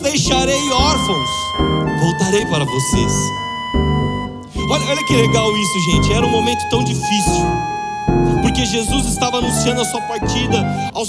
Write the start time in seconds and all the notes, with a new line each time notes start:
0.24 A#1 A#2 D#3 F3 A#3 F4 C6
0.53 C6
0.78 D#2 D#3 G3 C4 G4
1.59 D#2 D#3 G3 C4 G4
1.85 D2 D3 A3 C4 F#4 A5
2.39 A1 A2 D3 A3 C4 F#4
2.67 B5
2.92 G1 G2 D3 G3 B3 G4
3.74 D2 D3 G3 B3 G4
4.01 G1 G2 D3 G3 B3 G4
4.55 D2 D3 G3 B3 G4 C6
4.85 C6
5.09 C2 C3 D#3 G3 C4 G4
5.92 G1 G2 D#3 G3 C4 G4
6.19 F2 F3 G#3 C4 G#4 G#5
6.73 C2 C3 F3 G#3 C4 G#4 G#5
7.02 G#5
7.26 A#1 A#2 D#3 F3 A#3 F4
8.07 F1 F2 D#3 F3 A#3 F4
8.34 C2 C3 D#3 G3 C4 G4 G5
8.87 G1 G2 D#3 G3 C4 G4 G5
9.16 G5
9.41 D2 D3 F#3 A3 F#4 A5
9.56 E5
9.68 F#5
9.96 G#5
10.22 A1 A2 D3 F#3 A3 F#4 A5
10.49 G1 G2 D3 G3 B3 G4 G5
10.62 F5
10.77 G5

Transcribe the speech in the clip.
deixarei órfãos, voltarei para vocês. Olha, olha que legal isso, gente. Era um momento tão difícil, porque Jesus estava anunciando a sua partida aos